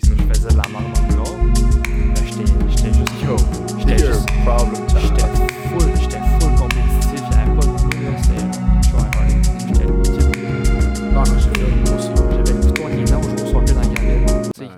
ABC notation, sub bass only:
X:1
M:4/4
L:1/16
Q:1/4=99
K:F#
V:1 name="Sub bass" clef=bass
F,,,2 z C,, z2 F,,, z2 F,,,2 z F,,,2 z2 | F,,,2 z C,, z2 F,,, z2 F,,,2 z F,,,2 z2 | G,,,2 z F,,, z2 G,,, z2 G,,,2 z G,,,2 z2 | G,,,2 z F,,, z2 G,,, z2 G,,,2 z G,,,2 z2 |
F,,,2 z C,, z2 F,,, z2 F,,,2 z F,,,2 z2 | F,,,2 z C,, z2 F,,, z2 F,,,2 z F,,,2 z2 |]